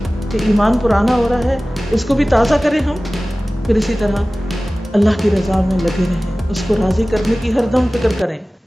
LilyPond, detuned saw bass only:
\new Staff \with { instrumentName = "Detuned saw bass" } { \clef bass \time 4/4 \key f \lydian \tempo 4 = 175 e,,4. e,,2~ e,,8~ | e,,4. g,,8 r2 | f,,4. f,,2~ f,,8~ | f,,4. a,,8 r4. f,,8 |
f,,4. f,,2~ f,,8~ | f,,4. a,,8 c,4 c,4 | }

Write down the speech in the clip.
کہ ایمان پرانا ہو رہا ہے، اس کو بھی تازہ کریں ہم؟ پھر اسی طرح اللہ کی رضا میں لگے رہیں، اس کو راضی کرنے کی ہر دم فکر کریں۔